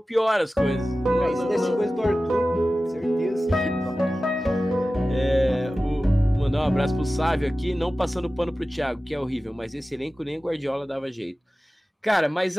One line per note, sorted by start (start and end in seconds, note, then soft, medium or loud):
0.57 1.21 B1 medium
0.57 1.07 B2 medium
0.57 1.06 F#3 medium
0.57 1.07 B3 medium
0.57 1.07 C#4 medium
0.57 1.07 F#4 medium
0.57 1.08 C#5 medium
1.06 1.33 F#3 soft
1.06 1.33 B3 medium
1.06 1.33 C#4 medium
1.06 1.32 F#4 medium
1.06 1.52 B4 medium
1.33 1.55 B3 soft
1.33 1.56 C#4 soft
1.33 1.56 F#4 soft
1.55 1.81 F#3 medium
1.55 1.82 B3 soft
1.55 1.82 C#4 medium
1.55 1.81 F#4 medium
1.55 2.05 A#4 medium
1.82 2.03 B3 soft
1.82 2.04 C#4 soft
1.82 2.04 F#4 soft
2.04 2.67 E2 medium
2.04 2.52 E3 medium
2.04 2.52 B3 medium
2.04 2.52 E4 medium
2.04 2.30 G#4 medium
2.04 2.53 G#4 medium
2.30 3.22 B4 medium
2.54 3.01 E3 soft
2.54 3.01 B3 medium
2.54 3.02 E4 medium
2.54 3.02 G#4 medium
3.02 3.26 E3 medium
3.02 3.27 B3 medium
3.02 3.27 E4 medium
3.02 3.26 G#4 medium
3.27 3.50 B3 soft
3.27 3.49 E4 soft
3.27 3.49 G#4 soft
3.49 4.11 F#2 medium
3.49 3.97 F#2 medium
3.49 3.97 D#3 medium
3.49 3.96 F#3 medium
3.49 3.95 B3 medium
3.49 3.96 D#4 medium
3.49 3.97 F#4 medium
3.49 3.99 D#5 medium
3.96 4.44 F#3 medium
3.96 4.44 B3 soft
3.96 4.45 D#4 medium
3.96 4.46 F#4 medium
3.96 4.24 C#5 medium
4.23 4.33 D#5 medium
4.45 4.77 F#2 medium
4.45 4.95 F#3 medium
4.45 4.94 A#3 medium
4.45 4.95 C#4 medium
4.45 4.95 F#4 medium
4.45 4.72 C#5 medium
4.71 5.99 B4 medium
4.94 5.47 B1 medium
4.94 5.47 B2 medium
4.94 5.47 F#3 medium
4.94 5.47 C#4 medium
4.94 5.48 D#4 medium
4.94 5.48 F#4 medium
5.47 5.76 F#3 medium
5.47 5.76 C#4 medium
5.47 5.77 D#4 medium
5.47 5.76 F#4 medium
5.76 6.00 F#1 medium
5.76 6.03 C#4 soft
5.76 6.04 D#4 soft
5.76 6.03 F#4 soft
6.03 6.31 G#1 medium
6.03 6.64 F#3 medium
6.03 6.64 C#4 medium
6.03 6.68 D#4 medium
6.03 6.71 F#4 medium
6.35 6.60 A#1 medium
6.61 11.01 B1 medium
6.61 11.01 B2 medium
6.61 11.04 F#3 medium
6.67 11.06 C#4 medium
6.67 11.08 D#4 medium
6.71 11.11 F#4 medium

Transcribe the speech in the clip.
pior as coisas. Não, é, isso não, não... coisa do Arthur Certeza. É, o, mandar um abraço pro Sávio aqui, não passando pano pro Thiago, que é horrível, mas esse elenco nem Guardiola dava jeito. Cara, mas